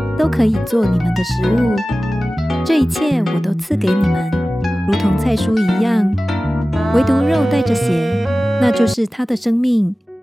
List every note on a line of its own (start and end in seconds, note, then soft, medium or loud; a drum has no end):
0.00 0.14 G#1 medium
0.00 0.38 B3 medium
0.00 0.39 C#4 medium
0.00 0.39 F#4 medium
0.00 0.38 A#4 medium
0.23 0.48 D#2 medium
0.52 0.65 G#1 loud
0.52 0.64 B3 medium
0.52 0.64 C#4 medium
0.52 0.64 F#4 medium
0.52 0.64 G#4 medium
0.52 0.68 C#5 medium
0.69 0.76 F#4 soft
0.69 0.85 B4 medium
0.69 0.76 C#5 soft
0.83 1.20 A#1 medium
0.83 0.94 B3 medium
0.83 0.94 C#4 medium
0.83 0.94 F#4 medium
0.83 0.94 A#4 medium
0.83 0.99 D#5 medium
1.00 1.07 F#4 soft
1.00 1.07 C#5 soft
1.00 1.15 F#5 medium
1.16 1.29 A#5 loud
1.29 1.66 B1 loud
1.29 1.37 D#4 soft
1.29 1.37 G#4 soft
1.29 1.46 A5 medium
1.43 1.75 A3 medium
1.43 1.76 C#4 medium
1.43 1.76 D#4 medium
1.43 1.76 B4 loud
1.43 1.60 C#5 medium
1.58 1.74 F#5 medium
1.76 1.91 A5 loud
1.76 muted fretless electric bass stroke soft
1.89 2.27 B1 loud
1.89 2.32 A3 medium
1.89 2.32 C#4 medium
1.89 2.32 D#4 medium
1.89 2.32 G#4 medium
1.89 2.01 G#5 medium
2.03 2.11 A5 medium
2.12 2.21 G#5 medium
2.22 2.36 F#5 medium
2.37 2.50 D#2 medium
2.37 2.51 E5 medium
2.50 2.63 E2 loud
2.50 2.82 B3 loud
2.50 2.82 C#4 medium
2.50 2.81 F#4 medium
2.50 2.81 G#4 loud
2.50 2.67 D#5 medium
2.70 2.77 G#5 medium
2.81 2.94 E2 medium
2.95 3.06 B3 medium
2.95 3.06 C#4 medium
2.95 3.06 F#4 medium
2.95 3.06 G#4 loud
3.11 3.59 E3 medium
3.11 3.19 G#4 soft
3.26 3.37 B3 loud
3.26 3.36 C#4 medium
3.26 3.37 F#4 medium
3.26 3.37 G#4 loud
3.41 3.49 F#4 soft
3.71 3.84 G#2 loud
3.71 3.80 F#4 soft
3.71 3.80 G#4 soft
3.87 4.19 B3 medium
3.87 4.18 C#4 medium
3.87 4.19 F#4 medium
3.87 4.19 B4 loud
3.87 muted fretless electric bass stroke soft
4.02 4.15 E2 medium
4.02 4.59 F#5 loud
4.18 muted fretless electric bass stroke soft
4.32 4.45 E2 loud
4.32 4.75 B3 medium
4.32 4.75 C#4 medium
4.32 4.75 F#4 medium
4.32 4.75 B4 medium
4.48 4.60 B1 medium
4.62 4.86 F2 medium
4.62 4.93 G#5 loud
4.92 5.05 F#2 loud
4.92 5.24 A#3 medium
4.92 5.24 D4 medium
4.92 5.24 E4 medium
4.92 5.24 A4 loud
4.92 5.51 E5 medium
5.09 5.33 D2 loud
5.37 5.51 F#2 loud
5.37 5.48 A#3 medium
5.37 5.48 D4 medium
5.37 5.48 E4 medium
5.37 5.48 C5 medium
5.52 5.61 E4 soft
5.52 5.61 A#4 soft
5.52 muted fretless electric bass stroke soft
5.57 6.12 F#5 loud
5.68 6.04 F#3 medium
5.68 5.79 A#3 medium
5.68 5.79 D4 medium
5.68 5.79 E4 medium
5.68 5.79 A#4 loud
5.84 5.91 E4 soft
5.84 5.92 C5 soft
6.12 6.37 F#2 medium
6.12 6.21 E4 soft
6.12 6.22 A#4 soft
6.18 7.03 E5 medium
6.28 6.61 A#3 loud
6.28 6.60 D4 medium
6.28 6.60 E4 medium
6.28 6.61 A#4 loud
6.43 6.71 D2 loud
6.73 7.02 E2 loud
6.73 7.16 A#2 medium
6.73 7.22 A3 medium
6.73 7.16 D4 medium
6.73 7.16 E4 medium
6.73 7.16 A4 medium
7.03 7.31 F#2 medium
7.20 7.68 B3 loud
7.34 7.59 G#2 medium
7.34 7.56 F#3 medium
7.34 7.56 A#3 medium
7.34 7.56 B3 medium
7.34 7.56 D#4 loud
7.65 7.78 G#2 medium
7.65 7.76 F#3 medium
7.65 7.77 A#3 medium
7.65 8.27 A#3 medium
7.65 7.77 B3 medium
7.65 7.77 D#4 medium
7.81 7.93 B2 medium
7.81 7.89 B3 soft
7.81 7.89 D#4 soft
7.96 muted fretless electric bass stroke soft
8.11 8.23 G#2 medium
8.25 8.39 F#2 medium
8.25 8.38 F#3 medium
8.25 8.38 A#3 medium
8.25 8.38 B3 medium
8.25 8.94 C#4 medium
8.25 8.38 C#4 medium
8.42 8.67 G#2 medium
8.57 8.65 B3 soft
8.57 8.65 D#4 soft
8.72 8.94 F#3 medium
8.72 8.94 A#3 medium
8.72 8.94 B3 medium
8.72 8.94 F#4 loud
8.72 muted fretless electric bass stroke soft
8.87 8.94 G#2 medium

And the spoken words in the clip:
都可以做你们的食物。这一切我都赐给你们。”如同菜蔬一样，唯独肉带着血，那就是他的生命，